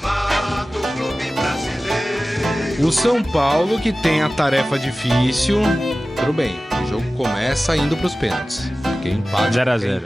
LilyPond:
<<
  \new Staff \with { instrumentName = "Fiddle" } { \time 4/4 \key g \major \tempo 4 = 225 r2 r8 a'8 b'8 c''8 | d''8 e''8 fis''8 g''8 fis''8 d''8 a'8 fis'8 | e'8 a'8 r2. | a''4. g''8 fis''8 a''8 c'''8 b''8 |
a''8 fis''8 d''8 e''8 fis''8 e''8 d''8 b'8 | c''8 e'8 g'8 c''8 b'8 a'8 g'8 fis'8~ | fis'2 r4. c''8 | b'8 d''8 e''8 fis''8 g''4 r4 |
r2 r8 e''8 fis''8 ees''8 | }
  \new Staff \with { instrumentName = "Mandolin" } { \time 4/4 \key g \major r4 <b g' d'' a''>8 r4. <b g' d'' a''>8 r8 | r4 <a fis' d'' a''>8 r4. <a fis' d'' a''>8 r8 | r4 <c' e' c'' a''>8 r4. <c' e' c'' a''>8 r8 | r4 <a fis' d'' a''>8 r4. <a fis' d'' a''>8 r8 |
r4 <a fis' d'' a''>8 r4. <a fis' d'' a''>8 r8 | r4 <c' e' c'' g''>8 r4. <c' e' c'' g''>8 r8 | r4 <b fis' d'' a''>8 r4. <b fis' d'' a''>8 r8 | r4 <b g' d'' g''>8 r4. <b g' d'' g''>8 r8 |
r4 <c' e' c'' g''>8 r4. <c' e' c'' g''>8 r8 | }
  \new Staff \with { instrumentName = "Resonator guitar played with a steel bar" } { \time 4/4 \key g \major r1 | r1 | r1 | r1 |
r1 | r1 | r1 | r1 |
r2 r8 g'8 c''8 fis'8 | }
  \new Staff \with { instrumentName = "Five-string banjo" } { \time 4/4 \key g \major r4 <g b d'>8 r4. <g b d'>8 r8 | r4 <a d'>8 r4. <a d'>8 r8 | r4 <a c' e'>8 r4. <a c' e'>8 r8 | r4 <a d'>8 r4. <a d'>8 r8 |
r4 <a d'>8 r4. <a d'>8 r8 | r4 <g c' e'>8 r4. <g c' e'>8 r8 | r4 <a b d'>8 r4. <a b d'>8 r8 | r4 <g b d'>8 r4. <g b d'>8 r8 |
r4 <g c' e'>8 r4. <g c' e'>8 r8 | }
  \new Staff \with { instrumentName = "Steel-string acoustic guitar" } { \clef bass \time 4/4 \key g \major << { r4 <d g b g'>8 <b g'>8 r2 | r4 <d a d' fis'>4 r2 | r4 <e a c' e'>4 r2 | r4 <d a d' fis'>4 r4 <d a d' fis'>4 |
r4 <d a d' fis'>8 <d' fis'>8 r4 <d a d' fis'>4 | r4 <e g c' e'>8 <c' e'>8 r2 | r4 <d a b fis'>4 r2 | r4 <g b d' g'>4 r2 |
r4 <e g c' e'>4 r4 <e g c' e'>4 | } \\ { g,2 b,4 c4 | d2 fis,4 b,4 | a,2 b,4 c4 | d2 a,2 |
d2 a,2 | c2 b,4 c4 | d2 b,4 a,4 | g,2 a,4 b,4 |
c2 g,2 | } >> }
  \new Staff \with { instrumentName = "Upright bass" } { \clef bass \time 4/4 \key g \major g,,2 d,2 | d,2 a,,2 | a,,2 e,,2 | d,2 a,,2 |
d,2 a,,4 b,,4 | c,2 g,,2 | d,4 c,4 b,,4 a,,4 | g,,2 d,2 |
c,2 g,2 | }
>>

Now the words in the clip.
O São Paulo que tem a tarefa difícil. Tudo bem, o jogo começa indo para os pênaltis. Porque empate, Zero zero.